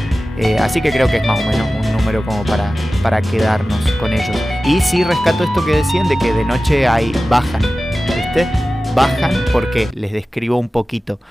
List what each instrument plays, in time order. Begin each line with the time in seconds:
Already playing: fingered electric bass G#1, clean electric guitar C#3
0.11 fingered electric bass E1, clean electric guitar E2 B2, kick, snare, closed hi-hat
0.42 fingered electric bass A1, lead electric guitar F#5, snare, closed hi-hat
0.58 fingered electric bass E1, clean electric guitar E2 B2, snare, closed hi-hat
0.89 clean electric guitar E2 B2, lead electric guitar E5, snare, closed hi-hat
1.05 fingered electric bass A1, clean electric guitar E2 C#3, lead electric guitar E5, kick, snare, closed hi-hat
1.24 lead electric guitar D5
1.36 snare, closed hi-hat
1.40 lead electric guitar E5
1.52 fingered electric bass C#2, clean electric guitar E2 C#3, snare, closed hi-hat
1.81 fingered electric bass A1, clean electric guitar E2 C#3, snare, closed hi-hat
1.98 fingered electric bass B1, clean electric guitar B2 F#3, kick, snare, closed hi-hat
2.30 snare, closed hi-hat
2.45 fingered electric bass D#2, clean electric guitar B2 F#3, snare, closed hi-hat
2.75 clean electric guitar B2 F#3, snare, closed hi-hat
2.91 fingered electric bass F#2, clean electric guitar B2 G#3, kick, snare, closed hi-hat
3.23 snare, closed hi-hat
3.38 fingered electric bass F#2, clean electric guitar B2 G#3, snare, closed hi-hat
3.69 fingered electric bass D#2, clean electric guitar B2 G#3, snare, closed hi-hat
3.85 fingered electric bass B1, clean electric guitar B2 F#3, lead electric guitar B4, kick, snare, closed hi-hat
4.04 lead electric guitar D5
4.15 fingered electric bass E2, snare, closed hi-hat
4.20 lead electric guitar F#5
4.31 fingered electric bass B1, clean electric guitar B2 F#3, snare, closed hi-hat
4.36 lead electric guitar D5
4.50 lead electric guitar F#5
4.63 clean electric guitar B2 F#3, lead electric guitar A5, snare, closed hi-hat
4.80 fingered electric bass E2, clean electric guitar B2 G#3, lead electric guitar F#5, kick, snare, closed hi-hat
4.96 lead electric guitar A5
5.11 lead electric guitar B5, snare, closed hi-hat
5.25 fingered electric bass G#2, clean electric guitar B2 G#3, lead electric guitar A5, snare, closed hi-hat
5.42 lead electric guitar B5
5.55 fingered electric bass E2, clean electric guitar B2 G#3, lead electric guitar D6, snare, closed hi-hat
5.73 fingered electric bass F#1, clean electric guitar F#2 C#3, lead electric guitar A5, kick, snare, closed hi-hat
5.89 lead electric guitar A#5
6.04 snare, closed hi-hat
6.19 fingered electric bass A#1, clean electric guitar F#2 C#3, snare, closed hi-hat
6.51 clean electric guitar F#2 C#3, snare, closed hi-hat
6.66 fingered electric bass C#2, clean electric guitar F#2 D#3, kick, snare, closed hi-hat
6.98 snare, closed hi-hat
7.13 fingered electric bass C#2, clean electric guitar F#2 D#3, snare, closed hi-hat
7.43 fingered electric bass D#2, clean electric guitar F#2 D#3, snare, closed hi-hat
7.60 fingered electric bass E1, clean electric guitar E2 B2, kick, snare, closed hi-hat
7.64 lead electric guitar B4
7.78 lead electric guitar D5
7.90 fingered electric bass A1, snare, closed hi-hat
7.95 lead electric guitar E5
8.06 fingered electric bass E1, clean electric guitar E2 B2, snare, closed hi-hat
8.12 lead electric guitar F#5
8.37 clean electric guitar E2 B2, snare, closed hi-hat
8.52 fingered electric bass A1, clean electric guitar E2 C#3, kick, snare, closed hi-hat
8.84 snare, closed hi-hat
8.99 fingered electric bass C#2, clean electric guitar E2 C#3, snare, closed hi-hat
9.04 lead electric guitar E5
9.18 lead electric guitar D5
9.30 fingered electric bass A1, clean electric guitar E2 C#3, snare, closed hi-hat
9.35 lead electric guitar B4
9.46 fingered electric bass B1, clean electric guitar B2 F#3, kick, snare, closed hi-hat
9.50 lead electric guitar B4
9.78 snare, closed hi-hat